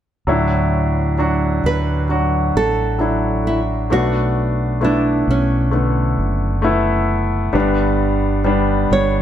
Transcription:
0.27 1.59 D2 medium
0.27 1.60 A2 medium
0.27 1.14 F#3 medium
0.27 1.14 D4 medium
0.27 1.15 E4 medium
1.18 2.05 F#3 medium
1.18 2.05 D4 medium
1.18 2.05 F#4 medium
1.64 2.51 D2 medium
1.64 2.56 B4 medium
2.09 2.96 F#3 medium
2.09 2.96 D4 soft
2.09 2.96 F#4 medium
2.55 3.91 A1 medium
2.55 3.47 A4 medium
2.99 3.86 F#3 medium
2.99 3.86 D4 soft
2.99 3.87 E4 medium
3.47 3.59 E4 medium
3.90 5.24 B1 medium
3.90 4.77 A3 medium
3.90 4.77 B3 medium
3.90 4.78 D4 medium
3.90 4.79 F#4 medium
4.81 5.68 A3 medium
4.81 5.68 B3 soft
4.81 5.30 D4 medium
4.81 5.69 E4 medium
5.28 6.14 B1 medium
5.28 7.07 C#4 medium
5.71 6.60 D3 medium
5.71 6.58 A3 medium
5.71 6.59 B3 soft
6.17 7.50 F#1 medium
6.62 7.49 A3 medium
6.62 7.50 B3 medium
6.62 7.50 E4 medium
7.53 8.86 G1 medium
7.53 8.86 G2 medium
7.53 8.86 D3 medium
7.53 8.40 G3 medium
7.53 8.41 B3 medium
7.53 8.41 D4 medium
8.44 9.22 G3 medium
8.44 9.22 B3 medium
8.44 9.22 D4 medium
8.90 9.22 G1 medium
8.90 9.22 C#5 medium

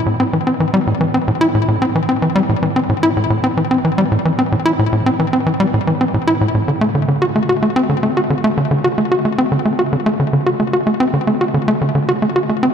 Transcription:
0.06 0.16 A2 medium
0.20 0.24 C4 medium
0.33 0.40 E3 medium
0.47 0.53 C4 medium
0.60 0.67 E3 medium
0.74 0.80 G3 loud
0.87 0.94 A2 medium
1.01 1.07 E3 medium
1.14 1.18 C4 medium
1.28 1.32 A2 medium
1.41 1.48 E4 loud
1.55 1.64 A2 medium
1.68 1.78 A2 medium
1.82 1.86 C4 medium
1.95 2.02 E3 medium
2.09 2.15 C4 medium
2.22 2.29 E3 medium
2.35 2.42 G3 loud
2.49 2.56 A2 medium
2.63 2.69 E3 medium
2.76 2.80 C4 medium
2.89 2.94 A2 medium
3.03 3.10 E4 loud
3.17 3.26 A2 medium
3.30 3.40 A2 medium
3.44 3.48 C4 medium
3.57 3.64 E3 medium
3.71 3.77 C4 medium
3.85 3.91 E3 medium
3.98 4.04 G3 loud
4.12 4.18 A2 medium
4.25 4.32 E3 medium
4.39 4.42 C4 medium
4.52 4.56 A2 medium
4.66 4.72 E4 loud
4.79 4.89 A2 medium
4.93 5.02 A2 medium
5.06 5.10 C4 medium
5.19 5.26 E3 medium
5.33 5.39 C4 medium
5.46 5.53 E3 medium
5.60 5.66 G3 loud
5.74 5.80 A2 medium
5.87 5.94 E3 medium
6.01 6.05 C4 medium
6.14 6.18 A2 medium
6.27 6.34 E4 loud
6.41 6.51 A2 medium
6.55 6.64 A2 medium
6.68 6.72 D3 medium
6.81 6.88 A3 loud
6.95 7.05 D3 medium
7.08 7.18 D3 medium
7.22 7.26 F#4 medium
7.36 7.42 A3 medium
7.49 7.56 F#4 medium
7.63 7.69 A3 medium
7.76 7.83 C4 loud
7.89 7.96 D3 medium
8.03 8.10 A3 medium
8.17 8.21 F#4 medium
8.30 8.34 D3 medium
8.44 8.50 A3 loud
8.57 8.67 D3 medium
8.71 8.81 D3 medium
8.84 8.88 F#4 medium
8.98 9.04 A3 medium
9.12 9.18 F#4 medium
9.25 9.31 A3 medium
9.38 9.45 C4 loud
9.52 9.58 D3 medium
9.65 9.72 A3 medium
9.79 9.83 F#4 medium
9.93 9.96 D3 medium
10.06 10.13 A3 loud
10.20 10.29 D3 medium
10.33 10.43 D3 medium
10.46 10.50 F#4 medium
10.60 10.66 A3 medium
10.73 10.80 F#4 medium
10.87 10.93 A3 medium
11.00 11.07 C4 loud
11.14 11.20 D3 medium
11.27 11.34 A3 medium
11.41 11.45 F#4 medium
11.54 11.58 D3 medium
11.68 11.74 A3 loud
11.81 11.91 D3 medium
11.95 12.05 D3 medium
12.09 12.13 F#4 medium
12.22 12.29 A3 medium
12.36 12.42 F#4 medium
12.49 12.56 A3 medium
12.63 12.69 C4 loud

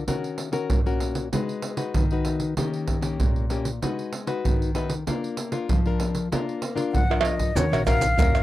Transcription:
0.07 0.67 D#3 soft
0.07 0.49 C#4 soft
0.07 0.49 F#4 soft
0.07 0.50 A#4 soft
0.07 pandeiro medium
0.07 surdo soft
0.24 pandeiro soft
0.38 pandeiro medium
0.52 0.79 C#4 medium
0.52 0.80 F#4 soft
0.52 0.80 A#4 medium
0.52 pandeiro soft
0.70 1.29 A#2 medium
0.70 pandeiro medium
0.70 surdo medium
0.86 1.28 C#4 medium
0.86 1.28 F#4 medium
0.86 1.28 A#4 medium
0.86 pandeiro soft
1.00 pandeiro medium
1.15 pandeiro soft
1.33 1.92 G#3 medium
1.33 1.74 D#4 soft
1.33 1.74 F#4 soft
1.33 1.75 B4 medium
1.33 pandeiro medium
1.33 surdo medium
1.49 pandeiro soft
1.62 pandeiro medium
1.77 2.04 D#4 medium
1.77 2.04 F#4 medium
1.77 2.05 B4 medium
1.77 pandeiro medium
1.94 2.54 D#3 medium
1.94 pandeiro medium
1.94 surdo medium
2.11 2.53 D#4 medium
2.11 2.53 F#4 soft
2.11 2.53 B4 medium
2.11 pandeiro soft
2.25 pandeiro medium
2.40 pandeiro soft
2.57 3.17 D#3 medium
2.57 2.99 A#3 soft
2.57 2.99 C#4 soft
2.57 3.00 G4 soft
2.57 pandeiro medium
2.57 surdo medium
2.73 pandeiro soft
2.88 pandeiro medium
2.88 surdo medium
3.01 3.44 A#3 soft
3.01 3.45 C#4 medium
3.01 3.45 G4 medium
3.01 pandeiro medium
3.20 3.79 A#2 medium
3.20 pandeiro medium
3.20 surdo medium
3.36 pandeiro soft
3.50 3.69 A#3 soft
3.50 3.69 C#4 soft
3.50 3.69 G4 soft
3.50 pandeiro medium
3.65 pandeiro medium
3.82 4.41 G#3 medium
3.82 4.11 D#4 soft
3.82 4.12 F#4 soft
3.82 4.12 B4 medium
3.82 pandeiro medium
3.82 surdo soft
3.99 pandeiro soft
4.13 pandeiro medium
4.27 4.69 D#4 medium
4.27 4.70 F#4 medium
4.27 4.70 B4 medium
4.27 pandeiro medium
4.45 5.04 D#3 medium
4.45 pandeiro medium
4.45 surdo medium
4.62 pandeiro soft
4.75 4.94 D#4 medium
4.75 4.94 F#4 medium
4.75 4.94 B4 medium
4.75 pandeiro medium
4.90 pandeiro medium
5.07 5.66 A#3 medium
5.07 5.36 D4 soft
5.07 5.36 F4 soft
5.07 5.36 A#4 soft
5.07 pandeiro medium
5.07 surdo medium
5.24 pandeiro soft
5.37 pandeiro medium
5.52 5.79 D4 medium
5.52 5.79 F4 medium
5.52 5.79 A#4 medium
5.52 pandeiro medium
5.69 6.28 F3 medium
5.69 pandeiro medium
5.69 surdo medium
5.86 6.27 D4 soft
5.86 6.27 F4 soft
5.86 6.27 A#4 medium
5.86 pandeiro soft
6.00 pandeiro medium
6.15 pandeiro soft
6.32 6.91 A#3 medium
6.32 6.61 D4 soft
6.32 6.61 F4 soft
6.32 6.61 A#4 soft
6.32 pandeiro medium
6.32 surdo soft
6.49 pandeiro soft
6.62 pandeiro medium
6.76 7.03 D4 medium
6.76 7.03 F4 medium
6.76 7.03 A#4 medium
6.76 pandeiro soft
6.92 7.52 F3 medium
6.92 7.22 F#5 medium
6.92 pandeiro medium
6.92 surdo medium
7.10 7.51 D4 medium
7.10 7.51 F4 medium
7.10 7.52 A#4 soft
7.10 pandeiro soft
7.10 tamborim medium
7.21 7.57 D#5 medium
7.21 pandeiro medium
7.21 tamborim medium
7.39 pandeiro medium
7.39 surdo medium
7.55 7.69 D#2 medium
7.55 8.15 D#3 soft
7.55 7.66 C#4 soft
7.55 7.66 F#4 soft
7.55 7.66 A#4 medium
7.55 7.85 C#5 medium
7.55 pandeiro medium
7.55 maracas medium
7.55 surdo medium
7.72 8.11 A#1 medium
7.72 7.82 C#4 medium
7.72 7.83 F#4 medium
7.72 7.83 A#4 medium
7.72 pandeiro soft
7.72 tamborim medium
7.72 maracas soft
7.86 8.05 C#4 medium
7.86 8.05 F#4 medium
7.86 8.05 A#4 medium
7.86 8.42 F5 loud
7.86 pandeiro medium
7.86 tamborim medium
7.86 maracas medium
7.86 surdo medium
8.01 pandeiro medium
8.01 maracas medium
8.18 8.42 D#2 loud
8.18 8.42 A#2 medium
8.18 8.42 C#4 medium
8.18 8.42 F#4 medium
8.18 8.42 A#4 medium
8.18 pandeiro medium
8.18 tamborim medium
8.18 maracas medium
8.18 surdo loud
8.35 pandeiro soft
8.35 tamborim medium
8.35 maracas soft

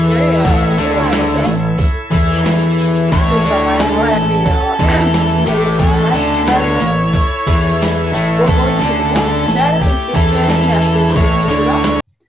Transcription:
0.00 0.41 E2 medium
0.00 0.42 E3 medium
0.00 0.44 E3 medium
0.00 0.44 E4 medium
0.00 0.42 A4 medium
0.00 2.41 A4 medium
0.00 0.42 C#5 medium
0.00 2.42 E5 medium
0.11 open hi-hat medium
0.44 0.76 A1 medium
0.44 0.77 A2 medium
0.44 0.77 A3 loud
0.44 3.10 E4 medium
0.44 3.10 A4 medium
0.44 3.10 C#5 medium
0.44 kick loud
0.44 open hi-hat medium
0.78 1.41 D2 medium
0.78 1.44 D3 medium
0.78 1.44 D4 medium
0.78 open hi-hat medium
1.12 snare loud
1.12 open hi-hat medium
1.45 1.76 A1 medium
1.45 1.72 A2 medium
1.45 open hi-hat medium
1.78 kick medium
1.78 open hi-hat medium
2.10 2.43 E2 medium
2.10 2.42 E3 medium
2.10 2.43 E4 loud
2.10 kick medium
2.10 open hi-hat soft
2.44 3.08 E2 medium
2.44 3.10 E3 medium
2.44 3.11 E4 loud
2.44 snare loud
2.44 open hi-hat medium
2.79 open hi-hat medium
3.11 3.43 A1 medium
3.11 3.44 A2 medium
3.11 3.44 A3 medium
3.11 3.75 E4 medium
3.11 5.77 E4 medium
3.11 5.77 A4 medium
3.11 3.75 C#5 loud
3.11 5.77 C#5 medium
3.11 kick loud
3.11 open hi-hat medium
3.45 4.08 D2 medium
3.45 4.11 D3 medium
3.45 4.11 D4 medium
3.45 open hi-hat soft
3.79 4.42 C#4 medium
3.79 4.42 A4 medium
3.79 snare loud
3.79 open hi-hat medium
4.12 4.43 A1 medium
4.12 4.39 A2 medium
4.12 open hi-hat medium
4.46 5.42 C#4 medium
4.46 5.42 A4 medium
4.46 kick medium
4.46 open hi-hat medium
4.79 5.42 E2 medium
4.79 5.45 E3 medium
4.79 5.45 E4 medium
4.79 kick medium
4.79 open hi-hat medium
5.13 snare loud
5.13 open hi-hat medium
5.44 5.77 A1 medium
5.44 5.77 A2 medium
5.44 5.76 A3 medium
5.44 5.78 A3 loud
5.44 5.77 G4 medium
5.44 open hi-hat medium
5.79 6.11 A1 medium
5.79 6.13 A2 loud
5.79 6.13 A3 loud
5.79 6.43 C#4 medium
5.79 8.45 E4 medium
5.79 6.48 A4 medium
5.79 8.45 A4 medium
5.79 8.45 C#5 medium
5.79 kick loud
5.79 open hi-hat medium
6.13 6.76 D2 medium
6.13 6.79 D3 medium
6.13 6.79 D4 medium
6.13 open hi-hat medium
6.47 7.77 E4 medium
6.47 7.77 C#5 medium
6.47 snare loud
6.47 open hi-hat medium
6.79 7.11 A1 medium
6.79 7.06 A2 medium
6.79 open hi-hat medium
7.13 kick medium
7.13 open hi-hat medium
7.47 8.10 E2 medium
7.47 8.12 E3 medium
7.47 8.13 E4 medium
7.47 kick medium
7.47 open hi-hat medium
7.81 snare loud
7.81 open hi-hat medium
8.13 8.45 A1 medium
8.13 8.45 A2 medium
8.13 8.45 A3 loud
8.13 open hi-hat medium
8.46 8.79 A1 medium
8.46 8.79 A2 medium
8.46 8.80 A3 medium
8.46 9.11 C#4 medium
8.46 11.13 E4 medium
8.46 11.13 A4 medium
8.46 9.11 A4 medium
8.46 11.12 C#5 medium
8.46 kick loud
8.46 open hi-hat medium
8.80 9.44 D2 medium
8.80 9.46 D3 medium
8.80 9.47 D4 loud
8.80 open hi-hat medium
9.15 9.78 C#4 medium
9.15 9.81 A4 medium
9.15 snare loud
9.15 open hi-hat medium
9.48 9.79 A1 medium
9.48 9.75 A2 medium
9.48 open hi-hat medium
9.82 10.13 A3 medium
9.82 10.15 G4 medium
9.82 kick medium
9.82 open hi-hat medium
10.14 10.46 E2 loud
10.14 10.47 E3 medium
10.14 11.05 C#4 medium
10.14 10.47 E4 medium
10.14 11.12 A4 loud
10.14 kick medium
10.14 open hi-hat medium
10.48 11.11 E2 medium
10.48 11.15 E3 medium
10.48 11.15 E4 medium
10.48 snare loud
10.48 open hi-hat medium
10.82 open hi-hat medium
11.08 11.15 D4 medium
11.08 11.16 C5 medium
11.15 11.47 A1 loud
11.15 11.48 A2 medium
11.15 12.01 E3 medium
11.15 11.48 A3 medium
11.15 11.47 E4 medium
11.15 12.01 A4 medium
11.15 12.01 C#5 medium
11.15 11.48 C#5 loud
11.15 kick loud
11.15 open hi-hat medium
11.49 12.01 D2 medium
11.49 12.01 D3 medium
11.49 12.01 D4 medium
11.49 12.01 E4 medium
11.49 12.01 C#5 loud
11.49 open hi-hat medium
11.83 snare loud
11.83 open hi-hat medium

